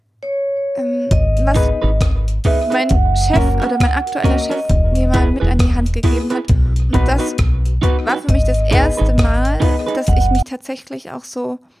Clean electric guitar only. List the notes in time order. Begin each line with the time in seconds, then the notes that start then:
1.54 D#4 G#4 B4
1.82 D#4 G#4 B4
2.45 D#4 G#4 B4
2.70 D#4 G#4 B4
3.34 C#4 F#4 A#4
3.60 C#4 F#4 A#4
4.24 C#4 F#4 A#4
4.50 C#4 F#4 A#4
5.14 E4 G#4 B4
5.40 E4 G#4 B4
6.04 E4 G#4 B4
6.30 E4 G#4 B4
6.93 D#4 F#4 B4
7.18 D#4 F#4 B4
7.82 D#4 F#4 B4
8.08 D#4 F#4 B4
8.71 D#4 G#4 B4
8.97 D#4 G#4 B4
9.60 D#4 G#4 B4
9.86 D#4 G#4 B4